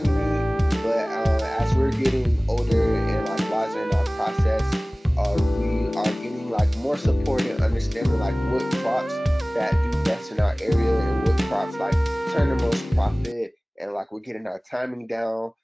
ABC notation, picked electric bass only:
X:1
M:4/4
L:1/16
Q:"Swing 16ths" 1/4=90
K:Clyd
V:1 name="Picked electric bass" clef=bass
A,,,3 z6 A,,, A,,2 A,,,2 ^G,,,2 | A,,,3 z8 C,, z2 B,,,2 | A,,,3 z6 z F,,,2 z2 G,,, z | C,,3 z8 D,, z4 |
C,,3 z6 z C,,2 z2 A,,, z |]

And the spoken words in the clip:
we need. But uh, as we're getting older and like wiser in our process, uh, we are getting like more support and understanding like what crops that do best in our area and what crops like turn the most profit and like we're getting our timing down.